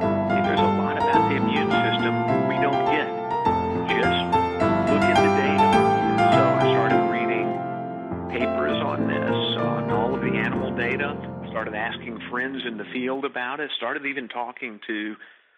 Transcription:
<<
  \new Staff \with { instrumentName = "Grand piano" } { \time 2/4 \key f \major \tempo 4 = 102 <e' e''>8 <f' f''>16 <g' g''>16 <a' a''>8. <bes' bes''>16 | <a' a''>8. <g' g''>16 <f' f''>8 <f' f''>8 | <e' e''>8 <f' f''>16 <g' g''>16 <a' a''>8. <bes' bes''>16 | <a' a''>8. <g' g''>16 <f' f''>8 <a' a''>8 |
<e' e''>8 <e' e''>16 <f' f''>16 <g' g''>8. <a' a''>16 | <g' g''>8. <f' f''>16 <e' e''>8 <g' g''>8 | <f' f''>4 r4 | r8 e''8 d''8. c''16 |
bes'8 d''8 bes'4 | <f, c a c' f'>2~ | <f, c a c' f'>2 | }
  \new Staff \with { instrumentName = "Grand piano" } { \clef bass \time 2/4 \key f \major <g,, g,>8 g,8 g,8 g,8 | <a,, a,>8 a,8 bes,8 bes,8 | <c g c'>4 r4 | <f,, f,>8 f,8 f,8 f,8 |
<g,, g,>8 g,8 g,8 g,8 | <a,, a,>8 a,8 c8 c8 | <f a c'>4 r4 | f,8 <f a c'>8 a,8 <e a c'>8 |
bes,8 <d f bes>8 c,8 <c e g>8 | r2 | r2 | }
>>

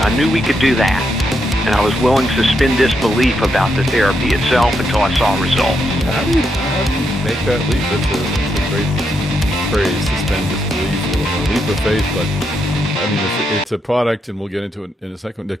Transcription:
<<
  \new Staff \with { instrumentName = "Distorted electric guitar" } { \clef bass \time 4/4 \key d \minor \tempo 4 = 140 <d, a,>16 <d, a,>16 <d, a,>8 <bes, f>16 <d, a,>16 <d, a,>16 <d, a,>16 <d, a,>16 <c g>16 <d, a,>16 <d, a,>16 <d, a,>16 <d, a,>16 <a, e>16 <d, a,>16 | <d, a,>16 <d, a,>16 <d, a,>8 <bes, f>16 <d, a,>16 <d, a,>16 <d, a,>16 <d, a,>16 <c g>16 <d, a,>16 <d, a,>16 <d, a,>16 <d, a,>16 <a, e>16 <d, a,>16 | <f, c>16 <f, c>16 <f, c>8 <c g>16 <f, c>16 <f, c>16 <f, c>16 <f, c>16 <d a>16 <f, c>16 <f, c>16 <f, c>16 <f, c>16 <c g>16 <f, c>16 | <f, c>16 <f, c>16 <f, c>8 <c g>16 <f, c>16 <f, c>16 <f, c>16 <f, c>16 <d a>16 <f, c>16 <g, d g>8 <c g c'>8. |
<g, d>16 <g, d>16 <g, d>8 <ees bes>16 <g, d>16 <g, d>16 <g, d>16 <g, d>16 <f c'>16 <g, d>16 <g, d>16 <g, d>16 <g, d>16 <d a>16 <g, d>16 | <g, d>16 <g, d>16 <g, d>8 <ees bes>16 <g, d>16 <g, d>16 <g, d>16 <g, d>16 <f c'>16 <g, d>16 <g, d>16 <g, d>16 <g, d>16 <d a>16 <g, d>16 | <g, d>16 <g, d>16 <g, d>8 <ees bes>16 <g, d>16 <g, d>16 <g, d>16 <g, d>16 <f c'>16 <g, d>16 <g, d>16 <g, d>16 <g, d>16 <d a>16 <g, d>16 | <g, d>16 <g, d>16 <g, d>8 <ees bes>16 <g, d>16 <g, d>16 <g, d>16 <g, d>16 <f c'>16 <g, d>16 <bes, f bes>8 <d a d'>8. | }
  \new Staff \with { instrumentName = "Distorted electric guitar" } { \clef bass \time 4/4 \key d \minor <d, a,>16 <d, a,>16 <d, a,>8 <bes, f>16 <d, a,>16 <d, a,>16 <d, a,>16 <d, a,>16 <c g>16 <d, a,>16 <d, a,>16 <d, a,>16 <d, a,>16 <a, e>16 <d, a,>16 | <d, a,>16 <d, a,>16 <d, a,>8 <bes, f>16 <d, a,>16 <d, a,>16 <d, a,>16 <d, a,>16 <c g>16 <d, a,>16 <d, a,>16 <d, a,>16 <d, a,>16 <a, e>16 <d, a,>16 | <f, c>16 <f, c>16 <f, c>8 <c g>16 <f, c>16 <f, c>16 <f, c>16 <f, c>16 <d a>16 <f, c>16 <f, c>16 <f, c>16 <f, c>16 <c g>16 <f, c>16 | <f, c>16 <f, c>16 <f, c>8 <c g>16 <f, c>16 <f, c>16 <f, c>16 <f, c>16 <d a>16 <f, c>16 <g, d g>8 <c g c'>8. |
<g, d>16 <g, d>16 <g, d>8 <ees bes>16 <g, d>16 <g, d>16 <g, d>16 <g, d>16 <f c'>16 <g, d>16 <g, d>16 <g, d>16 <g, d>16 <d a>16 <g, d>16 | <g, d>16 <g, d>16 <g, d>8 <ees bes>16 <g, d>16 <g, d>16 <g, d>16 <g, d>16 <f c'>16 <g, d>16 <g, d>16 <g, d>16 <g, d>16 <d a>16 <g, d>16 | <g, d>16 <g, d>16 <g, d>8 <ees bes>16 <g, d>16 <g, d>16 <g, d>16 <g, d>16 <f c'>16 <g, d>16 <g, d>16 <g, d>16 <g, d>16 <d a>16 <g, d>16 | <g, d>16 <g, d>16 <g, d>8 <ees bes>16 <g, d>16 <g, d>16 <g, d>16 <g, d>16 <f c'>16 <g, d>16 <bes, f bes>8 <d a d'>8. | }
  \new Staff \with { instrumentName = "Picked electric bass" } { \clef bass \time 4/4 \key d \minor d,,16 d,,16 d,,8 bes,,16 d,,16 d,,16 d,,16 d,,16 c,16 d,,16 d,,16 d,,16 d,,16 a,,16 d,,16 | d,,16 d,,16 d,,8 bes,,16 d,,16 d,,16 d,,16 d,,16 c,16 d,,16 d,,16 d,,16 d,,16 a,,16 d,,16 | f,,16 f,,16 f,,8 c,16 f,,16 f,,16 f,,16 f,,16 d,16 f,,16 f,,16 f,,16 f,,16 c,16 f,,16 | f,,16 f,,16 f,,8 c,16 f,,16 f,,16 f,,16 f,,16 d,16 f,,16 g,,8 c,8. |
g,,16 g,,16 g,,8 ees,16 g,,16 g,,16 g,,16 g,,16 f,16 g,,16 g,,16 g,,16 g,,16 d,16 g,,16 | g,,16 g,,16 g,,8 ees,16 g,,16 g,,16 g,,16 g,,16 f,16 g,,16 g,,16 g,,16 g,,16 d,16 g,,16 | g,,16 g,,16 g,,8 ees,16 g,,16 g,,16 g,,16 g,,16 f,16 g,,16 g,,16 g,,16 g,,16 d,16 g,,16 | g,,16 g,,16 g,,8 ees,16 g,,16 g,,16 g,,16 r2 | }
  \new DrumStaff \with { instrumentName = "Drums" } \drummode { \time 4/4 <hho bd>4 <hho sn>4 <hho bd>8. bd16 <hho sn>8 bd8 | <hho bd>4 <hho sn>4 <hho bd>8. bd16 <hho sn>8 bd8 | <hho bd>4 <hho sn>4 <hho bd>8. bd16 <hho sn>16 sn16 bd8 | <hho bd>4 <hho sn>4 <hho bd>8. bd16 <hho sn>16 <bd sn>8. |
<hho bd>4 <hho sn>4 <hho bd>8. bd16 <hho sn>16 sn16 bd8 | <hho bd>4 <hho sn>4 <hho bd>8. bd16 <hho sn>8 bd8 | <hho bd>4 <hho sn>4 <hho bd>8. bd16 <hho sn>16 sn16 bd8 | <hho bd>4 <hho sn>4 r4 r4 | }
>>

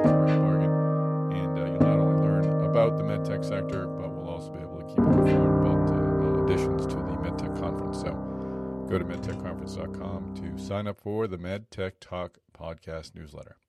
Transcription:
\new Staff \with { instrumentName = "Felt piano" } { \time 4/4 \key c \minor \tempo 4 = 42 << { <ees' ees''>2. r4 | r1 | } \\ { <ees c' d''>4. <ees c' d''>8 r2 | <c, g, ees c' d' g'>1 | } >> }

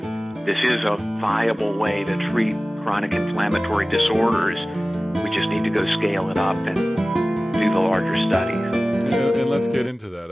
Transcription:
\new Staff \with { instrumentName = "Nylon-string guitar" } { \time 2/4 \key d \minor \tempo 4 = 74 << { <e' a'>4. r8 | <d' a'>4. <f' d''>8 | <e' c''>8 <d' bes'>16 <bes g'>16 <d' a'>4 | <a e'>4. <c' a'>8 |
<bes g'>16 <g e'>16 <a f'>8 <a e'>4 | <g' e''>8 <f' d''>8 <bes' f''>4 | } \\ { \tuplet 3/2 { a,8 <e d'>8 <e d'>8 a,8 <e cis'>8 <e cis'>8 } | d16 f16 a16 f8 a16 f16 a16 | f,16 d16 f16 a8 d16 f16 a16 | a,16 e16 a16 e8 a16 e16 a16 |
c16 e8 e8 a16 e16 a16 | bes,16 g16 bes16 g8 bes16 g16 bes16 | } >> }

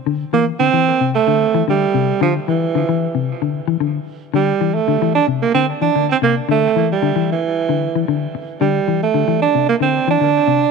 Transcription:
<<
  \new Staff \with { instrumentName = "Alto saxophone" } { \time 4/4 \key c \mixolydian \tempo 4 = 112 r8 bes8 c'4 a4 g4 | f8 e4. r2 | g8. a8. d'8 bes16 c'8 d'8 c'16 bes8 | a8. g8. e4. r4 |
g8. a8. d'8 bes16 c'8 d'4~ d'16 | }
  \new Staff \with { instrumentName = "Clean electric guitar" } { \clef bass \time 4/4 \key c \mixolydian d8 e8 d16 e8 c8 d8 e16 d8 c8 | d8 e8 d16 e8 c8 d8 e16 d8 r8 | d8 e8 d16 e8 c8 d8 e16 d8 c8 | d8 e8 d16 e8 r8 d8 e16 d8 r8 |
d8 e8 d16 e8 c8 d8 e16 d8 c8 | }
>>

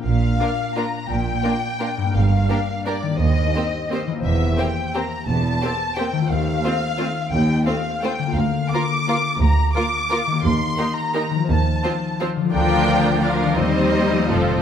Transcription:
<<
  \new Staff \with { instrumentName = "Violin section" } { \time 3/4 \key bes \major \tempo 4 = 171 f''2 bes''4 | g''2. | f''2 d''4 | ees''2~ ees''8 r8 |
e''4 g''4 bes''4 | a''2 g''4 | f''2. | g''4 f''4 g''4 |
f''4 d'''2 | bes''4 d'''2 | c'''4. bes''4. | a''2 r4 |
g''2 f''4 | ees''2 c''4 | }
  \new Staff \with { instrumentName = "Violin section" } { \time 3/4 \key bes \major r4 <f' bes'>4 <f' bes'>4 | r4 <f' bes'>4 <f' bes'>4 | r4 <g' bes'>4 <g' bes'>4 | r4 <g' c''>4 <g' c''>4 |
r4 <g' c''>4 <g' c''>4 | r4 <g' c''>4 <g' c''>4 | r4 <f' c''>4 <f' c''>4 | r4 <f' c''>4 <f' c''>4 |
r4 <f' bes'>4 <f' bes'>4 | r4 <f' bes'>4 <f' bes'>4 | r4 <g' bes'>4 <g' bes'>4 | r4 <f' c''>4 <f' c''>4 |
<f' bes'>2 <f' bes'>4 | <ees' c''>2 <f' a'>4 | }
  \new Staff \with { instrumentName = "Harp" } { \time 3/4 \key bes \major <bes, bes d' bes'>2.~ | <bes, bes d' bes'>2. | <g, bes d' bes'>2. | <ees bes g' c''>2. |
<e bes g' c''>2.~ | <e bes g' c''>2. | <ees a f' c''>2.~ | <ees a f' c''>2. |
<d bes f' bes'>2.~ | <d bes f' bes'>2. | <ees bes g' bes'>2. | <ees f f' c''>2. |
<d f f' bes'>2. | <ees g c' g'>2 <f a c' f'>4 | }
  \new Staff \with { instrumentName = "Viola section" } { \time 3/4 \key bes \major r4 <bes d'>4 <bes d'>4 | r4 <bes d'>4 <bes d'>4 | r4 <bes d'>4 <bes d'>4 | r4 <bes c'>4 <bes c'>4 |
r4 <bes c'>4 <bes c'>4 | r4 <bes c'>4 <bes c'>4 | r4 <a c'>4 <a c'>4 | r4 <a c'>4 <a c'>4 |
r4 <bes f'>4 <bes f'>4 | r4 <bes f'>4 <bes f'>4 | r4 <bes ees'>4 <bes ees'>4 | r4 <f c'>4 <f c'>4 |
<f d'>2 <f d'>4 | <g c'>2 <f c'>4 | }
  \new Staff \with { instrumentName = "Cello section" } { \clef bass \time 3/4 \key bes \major bes,4 r2 | bes,4 r2 | g,4 r2 | ees,4 r2 |
e,4 r2 | e,4 r2 | ees,4 r2 | ees,4 r2 |
d,4 r2 | d,4 r2 | ees,4 r2 | ees,4 r2 |
d,2. | ees,2 f,4 | }
  \new Staff \with { instrumentName = "Double bass section" } { \clef bass \time 3/4 \key bes \major bes,,4 r2 | bes,,4 r2 | g,,4 r2 | ees,4 r2 |
e,,4 r2 | e,,4 r2 | ees,4 r2 | ees,4 r2 |
d,4 r2 | d,4 r2 | ees,4 r2 | ees,4 r2 |
d,4 r2 | ees,4 r4 f,,4 | }
>>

